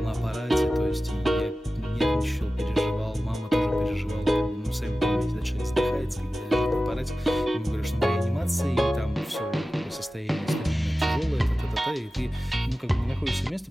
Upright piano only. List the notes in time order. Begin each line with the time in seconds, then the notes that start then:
0.51 D#4 F#4 A#4
0.69 D#4 F#4 A#4
1.25 D#4 F#4 A#4
2.01 D#4 G#4 B4
2.59 G#4 B4
2.76 D#4 G#4 B4
3.52 D#4 G#4 B4
3.71 D#4 G#4 B4
4.27 D#4 G#4 B4
5.01 D#4 F#4 B4
5.59 F#4 B4
5.77 D#4 F#4 B4
6.52 D#4 F#4 B4
6.71 D#4 F#4 B4
7.26 D#4 F#4 B4
8.01 F4 G#4 C#5
8.59 G#4 C#5
8.77 F4 G#4 C#5